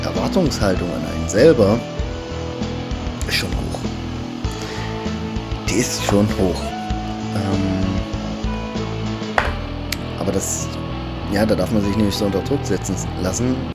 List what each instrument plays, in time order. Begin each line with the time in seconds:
Already playing: distorted electric guitar E2 B2 E3, clean electric guitar D5
0.15 picked electric bass B1, distorted electric guitar E2 B2 E3, snare, open hi-hat
0.46 picked electric bass E1, distorted electric guitar B2 E3, kick, open hi-hat
0.62 kick
0.75 picked electric bass E1, clean electric guitar E5, kick, open hi-hat
1.06 picked electric bass E1, clean electric guitar D5, open hi-hat
1.38 picked electric bass G1, distorted electric guitar E2 B2 E3, snare, open hi-hat
1.67 distorted electric guitar E3, clean electric guitar D5, open hi-hat
1.71 distorted electric guitar B2
1.97 picked electric bass E1, distorted electric guitar E2 B2 E3, clean electric guitar B4, kick, open hi-hat
2.29 picked electric bass E2, distorted electric guitar B2 E3, open hi-hat
2.59 picked electric bass E1, distorted electric guitar E2 B2 E3, snare, open hi-hat
2.89 picked electric bass E1, distorted electric guitar B2 E3, kick, open hi-hat
3.07 kick
3.22 picked electric bass E1, kick, open hi-hat
3.35 clean electric guitar A4
3.52 picked electric bass E1, kick, open hi-hat
3.82 picked electric bass E1, distorted electric guitar E2 B2 E3, snare, open hi-hat
4.13 distorted electric guitar B2 E3, open hi-hat
4.44 picked electric bass A1, distorted electric guitar A2 E3 A3, clean electric guitar A4, kick, crash
4.74 picked electric bass A1, distorted electric guitar E3 A3, open hi-hat
4.78 clean electric guitar A4
5.04 picked electric bass E2, distorted electric guitar A2 E3 A3, snare, open hi-hat
5.36 picked electric bass A1, distorted electric guitar E3 A3, kick, open hi-hat
5.52 kick
5.67 picked electric bass A1, clean electric guitar B4, kick, open hi-hat
5.98 picked electric bass A1, clean electric guitar C#5, open hi-hat
6.29 picked electric bass C#2, distorted electric guitar A2 E3 A3, snare, open hi-hat
6.60 distorted electric guitar E3 A3, clean electric guitar F#5, open hi-hat
6.89 picked electric bass A1, distorted electric guitar A2 E3, kick, open hi-hat
6.94 distorted electric guitar A3
7.20 picked electric bass A2, distorted electric guitar E3 A3, open hi-hat
7.51 picked electric bass A1, distorted electric guitar A2 E3, clean electric guitar E5, snare, open hi-hat
7.56 distorted electric guitar A3
7.82 picked electric bass A1, distorted electric guitar A3, clean electric guitar C#5, kick, open hi-hat
7.86 distorted electric guitar E3
7.98 kick
8.13 picked electric bass A1, kick, open hi-hat
8.43 picked electric bass A1, clean electric guitar B4, kick, open hi-hat
8.75 picked electric bass A1, distorted electric guitar A2 E3 A3, snare, open hi-hat
8.79 clean electric guitar A4
9.05 distorted electric guitar E3 A3, snare
9.21 snare
9.35 picked electric bass E1, distorted electric guitar E2 B2 E3, clean electric guitar D5
9.69 picked electric bass E1
9.97 picked electric bass E1, distorted electric guitar E2 B2 E3
10.29 picked electric bass E1
10.59 picked electric bass E1, distorted electric guitar E2 B2 E3, clean electric guitar C#5
10.90 picked electric bass B1, distorted electric guitar B2 E3
11.21 picked electric bass E1, distorted electric guitar E2 B2 E3
11.52 picked electric bass D2
11.82 picked electric bass E1, distorted electric guitar E2 B2 E3, clean electric guitar B4
12.13 picked electric bass E1, clean electric guitar G4
12.44 picked electric bass E1, distorted electric guitar E2 B2 E3
12.77 picked electric bass A1
13.06 picked electric bass E1, distorted electric guitar E2 B2 E3
13.37 picked electric bass E1, distorted electric guitar B2 E3
13.67 picked electric bass E1, distorted electric guitar E2 B2